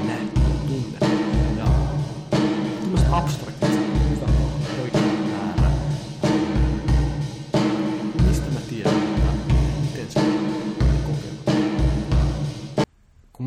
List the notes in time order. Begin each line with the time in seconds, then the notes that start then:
0.03 open hi-hat
0.36 kick, open hi-hat
0.69 open hi-hat
1.00 snare, open hi-hat
1.33 kick, open hi-hat
1.66 kick, open hi-hat
1.99 open hi-hat
2.31 snare, open hi-hat
2.64 open hi-hat
2.96 kick, open hi-hat
3.29 open hi-hat
3.61 snare, open hi-hat
3.95 kick, open hi-hat
4.28 kick, open hi-hat
4.61 snare, open hi-hat
4.93 snare, open hi-hat
5.26 open hi-hat
5.58 kick, open hi-hat
5.90 open hi-hat
6.22 snare, open hi-hat
6.55 kick, open hi-hat
6.88 kick, open hi-hat
7.21 open hi-hat
7.53 snare, open hi-hat
7.86 open hi-hat
8.19 kick, open hi-hat
8.51 open hi-hat
8.84 snare, open hi-hat
9.17 kick, open hi-hat
9.49 kick, open hi-hat
9.83 open hi-hat
10.15 snare, open hi-hat
10.48 open hi-hat
10.80 kick, open hi-hat
11.13 open hi-hat
11.46 snare, open hi-hat
11.79 kick, open hi-hat
12.12 kick, open hi-hat
12.44 open hi-hat
12.77 snare, open hi-hat